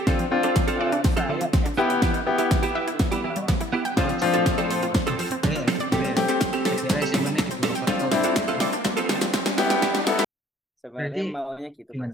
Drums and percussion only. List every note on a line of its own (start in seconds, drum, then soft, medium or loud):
0.07 kick loud
0.07 snare medium
0.07 closed hi-hat medium
0.19 closed hi-hat soft
0.43 closed hi-hat medium
0.56 kick loud
0.56 snare medium
0.56 closed hi-hat medium
0.68 closed hi-hat medium
0.92 closed hi-hat soft
1.04 kick loud
1.04 snare medium
1.04 closed hi-hat medium
1.17 closed hi-hat medium
1.41 closed hi-hat medium
1.53 kick loud
1.53 snare medium
1.53 closed hi-hat medium
1.66 closed hi-hat soft
1.90 closed hi-hat soft
2.02 kick loud
2.02 snare medium
2.02 closed hi-hat medium
2.14 closed hi-hat soft
2.38 closed hi-hat medium
2.51 kick loud
2.51 snare medium
2.51 closed hi-hat medium
2.63 closed hi-hat medium
2.88 closed hi-hat soft
2.99 kick loud
2.99 snare medium
2.99 closed hi-hat medium
3.12 closed hi-hat medium
3.36 closed hi-hat medium
3.48 kick loud
3.48 snare medium
3.48 closed hi-hat medium
3.61 closed hi-hat medium
3.85 closed hi-hat soft
3.97 kick loud
3.97 snare medium
3.97 closed hi-hat medium
4.09 closed hi-hat soft
4.22 open hi-hat medium
4.34 closed hi-hat medium
4.46 kick loud
4.46 snare medium
4.46 closed hi-hat medium
4.58 closed hi-hat medium
4.71 open hi-hat medium
4.83 closed hi-hat soft
4.94 kick loud
4.94 snare medium
4.94 closed hi-hat medium
5.07 closed hi-hat medium
5.19 open hi-hat medium
5.31 closed hi-hat medium
5.43 kick loud
5.43 snare medium
5.43 closed hi-hat medium
5.56 closed hi-hat medium
5.68 snare medium
5.68 open hi-hat medium
5.80 closed hi-hat soft
5.92 kick loud
5.92 snare medium
5.92 closed hi-hat medium
5.92 shaker medium
6.04 closed hi-hat soft
6.04 shaker soft
6.17 snare medium
6.17 open hi-hat medium
6.17 shaker soft
6.29 closed hi-hat medium
6.29 shaker medium
6.41 kick loud
6.41 snare medium
6.41 clap medium
6.41 closed hi-hat medium
6.41 shaker medium
6.53 closed hi-hat medium
6.53 shaker medium
6.65 snare medium
6.65 open hi-hat medium
6.65 shaker medium
6.78 closed hi-hat soft
6.78 shaker medium
6.89 kick loud
6.89 snare medium
6.89 clap medium
6.89 closed hi-hat medium
6.89 shaker medium
7.02 closed hi-hat medium
7.02 shaker medium
7.14 snare medium
7.14 open hi-hat medium
7.14 shaker medium
7.26 closed hi-hat medium
7.26 shaker medium
7.38 kick loud
7.38 snare medium
7.38 clap medium
7.38 closed hi-hat medium
7.38 shaker medium
7.51 closed hi-hat medium
7.51 shaker medium
7.63 snare medium
7.63 open hi-hat medium
7.63 shaker soft
7.75 closed hi-hat soft
7.75 shaker medium
7.87 kick loud
7.87 snare medium
7.87 closed hi-hat medium
7.87 shaker medium
7.99 closed hi-hat soft
7.99 shaker soft
8.12 snare loud
8.12 open hi-hat medium
8.12 shaker soft
8.24 closed hi-hat medium
8.24 shaker medium
8.36 kick loud
8.36 snare loud
8.36 clap medium
8.36 closed hi-hat medium
8.36 shaker medium
8.48 closed hi-hat medium
8.48 shaker medium
8.60 snare loud
8.60 open hi-hat medium
8.60 shaker medium
8.73 closed hi-hat soft
8.73 shaker medium
8.84 kick loud
8.84 snare loud
8.84 clap medium
8.84 closed hi-hat medium
8.84 shaker medium
8.97 closed hi-hat medium
8.97 shaker medium
9.09 snare loud
9.09 open hi-hat medium
9.09 shaker medium
9.21 snare loud
9.21 closed hi-hat medium
9.21 shaker medium
9.34 kick loud
9.34 snare loud
9.34 clap medium
9.34 closed hi-hat medium
9.34 shaker medium
9.46 snare loud
9.46 closed hi-hat medium
9.46 shaker medium
9.58 snare loud
9.58 open hi-hat medium
9.58 shaker soft
9.70 snare loud
9.70 closed hi-hat soft
9.70 shaker medium
9.82 kick loud
9.82 snare loud
9.82 closed hi-hat medium
9.82 shaker medium
9.94 snare loud
9.94 closed hi-hat soft
9.94 shaker soft
10.07 snare loud
10.07 open hi-hat medium
10.07 shaker medium
10.19 snare loud
10.19 closed hi-hat medium
10.19 shaker medium